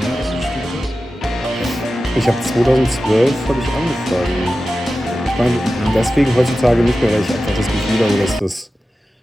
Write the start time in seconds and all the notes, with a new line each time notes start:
Already playing: D#3 F4
0.00 F1 F3 C4 D#4, snare, closed hi-hat, tambourine
0.05 D#5
0.22 F2 D#3 F3 C4 D#5, kick, closed hi-hat
0.42 F1 F3 A3 C4 D#4 F5, kick, closed hi-hat
0.62 F2 F3 C4 F4, closed hi-hat
0.71 F1
0.83 kick, crash
1.22 A#1 A#2 F3 A#3 D4 F5, kick, crash
1.43 A#2 F3 A#3 D4 F4 D5, closed hi-hat
1.63 A#1, snare, closed hi-hat, tambourine
1.82 A#2 F3 A#3 D4 D5, closed hi-hat
2.04 A#1 A#2 F3 A#3 D4 F4, kick, closed hi-hat
2.23 A#2 F3 A#3 D4 G5, closed hi-hat
2.43 A#1 A#2 F3 A#3 D4, snare, closed hi-hat, tambourine
2.63 A#2 F3 A#3 D4 F4 F5, kick, closed hi-hat
2.84 A#1 A#2 F3 A#3 D4, kick, closed hi-hat
3.03 A#2 F3 A#3 D4 F4 A5, closed hi-hat
3.25 A#1, snare, closed hi-hat, tambourine
3.45 A#2 F3 A#3 D4 A#5, kick, closed hi-hat
3.65 A#1 A#2 F3 A#3 D4 F4 A#5, kick, closed hi-hat
3.84 A#2 F3 A#3 D4, closed hi-hat
4.05 A#1 A#2 F3 A#3 D4, snare, closed hi-hat, tambourine
4.25 F1 F2 C3 F3 A3 C4 F4, kick, closed hi-hat
4.45 F1 F2 C3 F3 A3 C4 A5, closed hi-hat
4.65 F2 A3 C4 F4 F5, closed hi-hat
4.86 F1, snare, closed hi-hat, tambourine
5.05 F2 F3 A3 C4 F5, closed hi-hat
5.24 F1 C3 F3 A3 C4 F4 G5, kick, closed hi-hat
5.44 F2 F3 A3 C4, closed hi-hat
5.63 F1 F2 C3 F3 A3 C4, snare, closed hi-hat, tambourine
5.85 F2 F3 A3 C4 F4 A5, kick, closed hi-hat
6.05 F1 F2 C3 F3 A3 C4 G5, kick, closed hi-hat
6.26 F2 A3 C4 F4, closed hi-hat
6.47 F1, snare, closed hi-hat, tambourine
6.65 F2 F3 A3 C4, kick, closed hi-hat
6.85 F1 C3 F3 A3 C4 F4, kick, closed hi-hat
7.07 F2 F3 A3 C4, closed hi-hat
7.26 F1 F2 C3 F3 A3 C4, snare, closed hi-hat, tambourine
7.46 G1 F3 A3 C4 F4, kick, closed hi-hat
7.67 A1 A2 A3 C4 D#4, kick, crash
7.87 A2 A3 C4 D#4, closed hi-hat
8.08 A1 A2 A3 C4 D#4, snare, closed hi-hat, tambourine
8.28 A2 A3 C4 D#4 D#5, kick, closed hi-hat